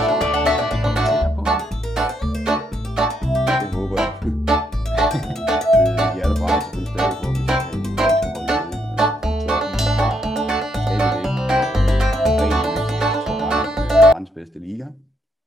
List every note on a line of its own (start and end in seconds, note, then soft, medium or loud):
0.00 0.19 A2 medium
0.00 0.21 A3 medium
0.00 0.09 D4 medium
0.00 0.17 E4 medium
0.00 0.22 A5 medium
0.08 0.34 D4 medium
0.08 0.21 E4 medium
0.08 0.20 F#4 medium
0.21 0.52 D2 medium
0.21 0.44 D3 loud
0.21 0.56 A3 medium
0.21 0.33 A3 medium
0.21 0.33 D5 medium
0.34 0.45 D4 medium
0.34 0.47 F#5 medium
0.45 0.70 D3 medium
0.45 0.55 A3 medium
0.45 0.57 A3 medium
0.45 0.70 A3 medium
0.45 0.58 D4 medium
0.45 0.70 D4 medium
0.45 0.55 F#4 medium
0.45 0.71 F#4 medium
0.45 0.55 D5 medium
0.45 0.58 E5 medium
0.45 0.55 A5 loud
0.58 1.05 A3 medium
0.58 0.70 D4 medium
0.58 1.06 D5 medium
0.71 1.03 A1 medium
0.71 1.19 A2 medium
0.71 0.83 D4 medium
0.84 0.95 D4 medium
0.95 1.20 D3 medium
0.95 1.05 A3 medium
0.95 1.20 A3 loud
0.95 1.07 D4 medium
0.95 1.20 D4 medium
0.95 1.05 F#4 medium
0.95 1.20 F#4 loud
0.95 1.06 D5 medium
0.95 1.06 A5 medium
1.09 1.21 D4 medium
1.21 1.53 D2 medium
1.45 1.55 A3 medium
1.45 1.52 A3 medium
1.45 1.53 D4 medium
1.45 1.55 F#4 medium
1.45 1.55 D5 loud
1.45 1.56 A5 loud
1.59 1.71 G#4 medium
1.71 2.03 A1 medium
1.71 1.83 A4 medium
1.83 1.96 A#4 medium
1.96 2.06 A3 medium
1.96 2.02 A3 medium
1.96 2.03 D4 medium
1.96 2.06 F#4 medium
1.96 2.09 B4 medium
1.96 2.06 D5 medium
1.96 2.06 A5 medium
2.09 2.22 C5 medium
2.22 2.53 D2 medium
2.22 2.34 D5 loud
2.34 2.48 C5 loud
2.46 2.56 A3 medium
2.46 2.53 A3 medium
2.46 2.53 D4 medium
2.46 2.56 F#4 medium
2.46 2.60 B4 medium
2.46 2.56 D5 medium
2.46 2.56 A5 medium
2.60 2.72 A#4 medium
2.72 3.03 A1 medium
2.72 2.85 A4 medium
2.85 2.98 G4 medium
2.96 3.06 A3 medium
2.96 3.03 A3 medium
2.96 3.03 D4 medium
2.96 3.06 F#4 medium
2.96 3.10 F#4 medium
2.96 3.06 D5 medium
2.96 3.06 A5 medium
3.10 3.22 D#4 medium
3.22 3.53 C2 medium
3.22 3.35 E4 medium
3.35 3.47 G4 medium
3.47 3.53 G3 medium
3.47 3.56 C4 medium
3.47 3.53 C4 medium
3.47 3.56 E4 medium
3.47 3.53 E4 medium
3.47 3.60 B4 medium
3.47 3.57 C5 loud
3.47 3.57 G5 loud
3.60 3.72 A4 medium
3.72 4.04 G1 medium
3.72 4.19 G4 medium
3.97 4.03 G3 medium
3.97 4.06 C4 medium
3.97 4.03 C4 medium
3.97 4.06 E4 medium
3.97 4.03 E4 medium
3.97 4.07 C5 medium
3.97 4.07 G5 medium
4.22 4.53 D2 loud
4.47 4.57 A3 medium
4.47 4.53 A3 medium
4.47 4.54 D4 medium
4.47 4.57 F#4 medium
4.47 4.57 D5 loud
4.47 4.57 A5 loud
4.72 5.04 A1 medium
4.72 4.85 D5 medium
4.85 4.97 E5 loud
4.97 5.06 A3 medium
4.97 5.04 A3 medium
4.97 5.04 D4 medium
4.97 5.07 F#4 medium
4.97 5.07 D5 medium
4.97 5.10 F#5 medium
4.97 5.07 A5 medium
5.11 5.22 G5 loud
5.23 5.54 D2 medium
5.23 5.35 F#5 medium
5.36 5.48 E5 loud
5.47 5.57 A3 medium
5.47 5.54 A3 medium
5.47 5.54 D4 medium
5.47 5.57 F#4 loud
5.47 5.57 D5 medium
5.47 5.60 D5 medium
5.47 5.57 A5 loud
5.61 5.73 E5 loud
5.73 6.05 A1 medium
5.73 5.85 F#5 loud
5.86 5.98 E5 medium
5.97 6.07 A3 medium
5.97 6.04 A3 medium
5.97 6.04 D4 medium
5.97 6.07 F#4 medium
5.97 6.07 D5 medium
5.97 6.11 D5 medium
5.97 6.07 A5 loud
6.11 6.23 C5 loud
6.23 6.55 D2 medium
6.23 6.35 D5 medium
6.36 6.48 C5 loud
6.47 6.57 A3 medium
6.47 6.54 A3 medium
6.47 6.54 D4 medium
6.47 6.57 F#4 medium
6.47 6.60 B4 medium
6.47 6.57 D5 medium
6.47 6.57 A5 medium
6.60 6.73 A#4 loud
6.73 7.04 A1 medium
6.73 6.85 A4 medium
6.86 6.98 D4 medium
6.98 7.07 A3 medium
6.98 7.04 A3 medium
6.98 7.04 D4 medium
6.98 7.10 F#4 medium
6.98 7.07 F#4 loud
6.98 7.07 D5 medium
6.98 7.08 A5 medium
7.11 7.23 A4 loud
7.23 7.54 C2 medium
7.23 7.36 G4 medium
7.35 7.47 A4 medium
7.48 7.54 G3 medium
7.48 7.57 C4 medium
7.48 7.54 C4 medium
7.48 7.57 E4 loud
7.48 7.54 E4 medium
7.48 7.59 B4 medium
7.48 7.57 C5 medium
7.48 7.57 G5 loud
7.60 7.72 A4 medium
7.72 8.04 G1 medium
7.72 7.85 G4 medium
7.84 7.97 C5 medium
7.97 8.04 G3 medium
7.97 8.07 C4 medium
7.97 8.04 C4 medium
7.97 8.07 E4 medium
7.97 8.04 E4 medium
7.97 8.07 C5 loud
7.97 8.09 E5 medium
7.97 8.07 G5 loud
8.09 8.22 G5 loud
8.22 8.54 D2 medium
8.22 8.30 F#5 medium
8.35 8.47 F#5 medium
8.48 8.57 A3 medium
8.48 8.54 A3 medium
8.48 8.54 D4 medium
8.48 8.57 F#4 loud
8.48 8.71 D5 medium
8.48 8.57 D5 medium
8.48 8.57 A5 loud
8.72 9.04 A1 medium
8.72 9.08 F#5 medium
8.97 9.07 A3 medium
8.97 9.04 A3 medium
8.97 9.04 D4 medium
8.97 9.07 F#4 medium
8.97 9.07 D5 medium
8.97 9.07 A5 medium
9.23 9.55 D2 medium
9.23 9.58 A3 medium
9.48 9.57 A3 medium
9.48 9.60 D4 medium
9.48 9.58 F#4 medium
9.48 9.58 D5 loud
9.48 9.58 A5 loud
9.61 9.85 D4 medium
9.73 10.05 A1 medium
9.73 9.79 G3 medium
9.79 9.99 A3 medium
9.86 9.97 D4 medium
9.98 10.07 A3 medium
9.98 10.34 D4 medium
9.98 10.08 F#4 medium
9.98 10.08 D5 medium
9.98 10.08 A5 medium
10.11 10.22 A3 medium
10.23 10.55 D2 medium
10.23 10.59 A3 medium
10.36 10.47 D4 medium
10.36 10.49 F#5 loud
10.48 10.58 A3 medium
10.48 10.60 D4 medium
10.48 10.58 F#4 loud
10.48 10.58 D5 medium
10.48 10.73 D5 medium
10.48 10.58 A5 loud
10.62 10.73 D4 medium
10.74 11.06 A1 medium
10.74 10.86 D4 medium
10.74 11.09 F#5 medium
10.87 10.98 D4 medium
10.99 11.08 A3 medium
10.99 11.11 D4 medium
10.99 11.08 F#4 medium
10.99 11.09 D5 loud
10.99 11.09 A5 loud
11.12 11.24 D4 medium
11.24 11.56 C2 medium
11.24 11.60 G3 medium
11.37 11.72 C4 medium
11.49 11.58 C4 medium
11.49 11.85 E4 medium
11.49 11.59 E4 medium
11.49 11.59 C5 loud
11.49 11.59 G5 loud
11.62 11.98 G4 medium
11.75 12.07 G1 medium
11.75 12.10 C4 medium
11.88 12.23 E4 medium
11.88 12.00 G4 medium
12.00 12.09 C4 medium
12.00 12.09 E4 medium
12.00 12.25 G4 medium
12.00 12.09 C5 medium
12.00 12.13 C5 medium
12.00 12.10 G5 loud
12.13 12.25 C4 medium
12.13 12.25 E5 loud
12.25 12.57 D2 loud
12.25 13.26 A3 medium
12.25 12.38 F#5 loud
12.38 12.51 D4 medium
12.38 12.51 D5 loud
12.50 12.60 A3 medium
12.50 12.64 D4 medium
12.50 12.60 F#4 loud
12.50 12.63 B4 medium
12.50 12.60 D5 medium
12.50 12.60 A5 medium
12.64 12.77 D4 medium
12.64 12.76 C5 loud
12.76 13.07 A1 medium
12.76 12.89 D4 medium
12.76 12.88 D5 medium
12.89 13.01 D4 medium
12.89 13.01 F#4 medium
13.01 13.10 A3 medium
13.01 13.13 D4 medium
13.01 13.10 F#4 medium
13.01 13.14 A4 medium
13.01 13.10 D5 medium
13.01 13.11 A5 medium
13.14 13.38 D4 medium
13.14 13.52 C5 loud
13.26 13.58 D2 medium
13.26 13.62 A3 medium
13.39 13.50 D4 medium
13.50 13.60 A3 loud
13.50 13.63 D4 medium
13.50 13.60 F#4 loud
13.50 13.61 D5 loud
13.50 13.61 A5 medium
13.64 13.76 D4 medium
13.77 14.09 A1 medium
13.77 13.89 D4 medium
13.89 14.01 D4 medium
13.89 14.02 E5 medium
14.01 14.11 A3 medium
14.01 14.12 D4 medium
14.01 14.11 F#4 medium
14.01 14.11 D5 medium
14.01 14.12 F#5 medium
14.01 14.12 A5 loud